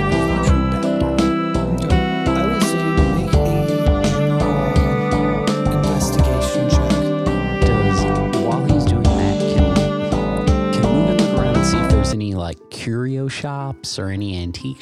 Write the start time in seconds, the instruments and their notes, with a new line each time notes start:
Already playing: fm electric piano D3 G3 A3 D4, tenor saxophone G4
0.11 slap bass C2, fm electric piano E3 G3 C4 E4, analog polysynth G3 E4 B4, analog synth pad C4 E5 E6, open hi-hat, tambourine
0.30 slap bass B1
0.47 slap bass C2, tenor saxophone E4, kick, closed hi-hat
0.82 fm electric piano E3 G3 C4 E4, tenor saxophone D4, closed hi-hat, tambourine
1.01 slap bass C2
1.18 fm electric piano E3 G3 C4 E4, tenor saxophone E4, snare, closed hi-hat, tambourine
1.54 slap bass B1, fm electric piano E3 G3 C4 E4, closed hi-hat, tambourine
1.89 fm electric piano E3 G3 C4 E4, tenor saxophone F#4, kick, closed hi-hat, tambourine
2.25 slap bass C2, fm electric piano E3 G3 C4 E4, tenor saxophone E4, closed hi-hat, tambourine
2.61 fm electric piano E3 G3 C4 E4, tenor saxophone G4, snare, closed hi-hat, tambourine
2.80 closed hi-hat
2.97 slap bass F#1, fm electric piano E3 G3 C4 E4, kick, open hi-hat, tambourine
3.27 tenor saxophone E4
3.33 slap bass G1, fm electric piano D3 G3 A3 D4, analog polysynth D4 A4, tenor saxophone D4, analog synth pad A4 D5 D6, kick, closed hi-hat, tambourine
3.68 fm electric piano D3 G3 A3 D4, closed hi-hat, tambourine
3.87 slap bass G1, kick
4.04 fm electric piano D3 G3 A3 D4, snare, closed hi-hat, tambourine
4.40 slap bass A1, fm electric piano D3 G3 A3 D4, tenor saxophone B3, closed hi-hat, tambourine
4.75 fm electric piano D3 G3 A3 D4, kick, closed hi-hat, tambourine
5.11 slap bass A1, fm electric piano D3 G3 A3 D4, closed hi-hat, tambourine
5.47 fm electric piano D3 G3 A3 D4, tenor saxophone C4, snare, closed hi-hat, tambourine
5.65 slap bass G1, closed hi-hat
5.83 slap bass C2, fm electric piano D#3 G3 C4 D4, analog polysynth D#3 D4 G4, analog synth pad C5 D5, open hi-hat, tambourine
6.01 slap bass B1
6.19 slap bass C2, tenor saxophone D4, kick, closed hi-hat, tambourine
6.54 fm electric piano D#3 G3 C4 D4, closed hi-hat, tambourine
6.72 slap bass C2, kick
6.90 fm electric piano D#3 G3 C4 D4, tenor saxophone D4, snare, closed hi-hat, tambourine
7.26 slap bass B1, fm electric piano D#3 G3 C4 D4, tenor saxophone G4, closed hi-hat, tambourine
7.61 slap bass G1, fm electric piano F#3 G3 B3 D4, analog polysynth G3 B4 F#5, analog synth pad B4 F#5, kick, closed hi-hat, tambourine
7.97 slap bass G1, fm electric piano F#3 G3 B3 D4, closed hi-hat, tambourine
8.15 closed hi-hat
8.33 fm electric piano F#3 G3 B3 E4, snare, closed hi-hat, tambourine
8.51 closed hi-hat, high tom
8.68 slap bass F#1, fm electric piano F#3 G3 B3 D4, closed hi-hat, mid tom, tambourine
8.87 floor tom
9.04 slap bass G1, fm electric piano D3 G3 A3 D4 G4, analog polysynth D4 A4, tenor saxophone D4, kick, closed hi-hat, crash, tambourine
9.40 fm electric piano D3 G3 A3 D4 G4, closed hi-hat, tambourine
9.58 slap bass G1, kick
9.75 fm electric piano D3 G3 A3 D4 G4, snare, closed hi-hat, tambourine
10.11 slap bass A1, fm electric piano D3 G3 A3 D4 G4, tenor saxophone B3, closed hi-hat, tambourine
10.46 fm electric piano D3 G3 A3 D4 G4, tenor saxophone C4, kick, closed hi-hat, tambourine
10.82 slap bass A1, fm electric piano D3 G3 A3 D4 G4, tenor saxophone D4, closed hi-hat, tambourine
11.18 fm electric piano D3 G3 A3 D4 G4, snare, closed hi-hat, tambourine
11.37 slap bass G1, closed hi-hat
11.54 slap bass C2, fm electric piano E3 G3 C4 E4 G4, analog polysynth E3 C4 G4, tenor saxophone E4, open hi-hat
11.72 slap bass B1
11.90 slap bass C2, tenor saxophone C4, kick, closed hi-hat, tambourine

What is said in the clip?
Who's the true bad guy here? Okay. I will say make a general investigation check. Does while he's doing that, can can Mugen look around and see if there's any like curio shops or any antique